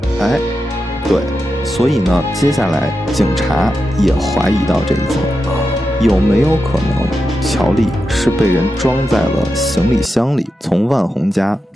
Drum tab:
CC |x-----------|------------|------------|------------|
RD |--b-b-b-b-b-|b-b-b-b-b-b-|b-b-b-b-b-b-|b-b-b-------|
SD |------o-----|------o-----|----o-o-----|----o-ooo---|
T2 |------------|------------|------------|---------o--|
FT |------------|------------|------------|----------oo|
BD |o-----------|o-----------|o-----------|o-----------|

CC |------------|
RD |b-b-b-b-b-b-|
SD |------o-----|
T2 |------------|
FT |------------|
BD |o-----------|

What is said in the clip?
哎，对，所以呢，接下来警察也怀疑到这一层，哦，有没有可能乔丽是被人装在了行李箱里，从万红家